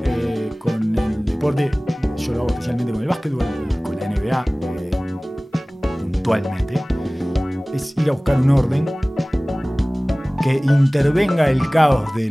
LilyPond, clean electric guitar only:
\new Staff \with { instrumentName = "Clean electric guitar" } { \time 4/4 \key e \dorian \tempo 4 = 99 <d' g' b' fis''>8 r4 <d' g' b' g''>8 r8 <d' g' b' fis''>8 <d' g' b' fis''>8 r8 | <d' g' b' fis''>8 r4 <d' g' b' fis''>8 r8 <d' g' b' fis''>8 <d' g' b' fis''>8 <d' g' b' fis''>16 r16 | <e' a' cis'' fis''>8 r4 <e' a' cis'' gis''>8 r8 <e' a' cis'' fis''>8 <e' a' cis'' fis''>8 r8 | <e' a' cis'' fis''>8 r4 <e' a' cis'' fis''>8 r8 <e' a' cis'' fis''>8 <e' a' cis'' fis''>8 <e' a' cis'' fis''>16 r16 |
r8 <d' a' cis'' e''>8 r8 <d' a' cis'' e''>8 r8 <d' a' cis'' e''>8 r8 <d' a' cis'' e''>8 | }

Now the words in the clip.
eh, con el deporte, yo lo hago especialmente con el básquetbol y con la NBA eh, puntualmente, es ir a buscar un orden que intervenga el caos de